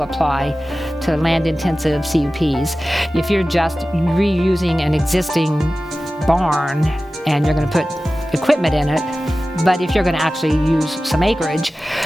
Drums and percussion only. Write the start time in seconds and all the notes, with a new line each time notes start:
4.99 kick, shaker
5.15 shaker
5.30 shaker
5.46 shaker
5.61 kick, shaker
5.76 shaker
5.91 shaker
6.07 shaker
6.22 kick, shaker
6.37 shaker
6.53 shaker
6.68 shaker
6.83 kick, shaker
6.99 shaker
7.14 shaker
7.29 shaker
7.44 kick, shaker
7.60 mid tom, shaker
7.75 shaker
7.90 shaker
8.05 kick, shaker
8.21 shaker
8.36 shaker
8.51 shaker
8.67 kick, shaker
8.82 shaker
8.97 shaker
9.13 shaker
9.28 kick, shaker
9.43 shaker
9.59 shaker
9.74 shaker
9.89 kick, shaker
10.04 shaker
10.20 shaker
10.35 shaker
10.50 kick, shaker
10.66 shaker
10.81 shaker
10.96 shaker
11.12 kick, shaker
11.27 shaker
11.42 shaker
11.58 shaker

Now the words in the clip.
apply to land intensive CUPs. If you're just reusing an existing barn and you're going to put equipment in it, but if you're going to actually use some acreage.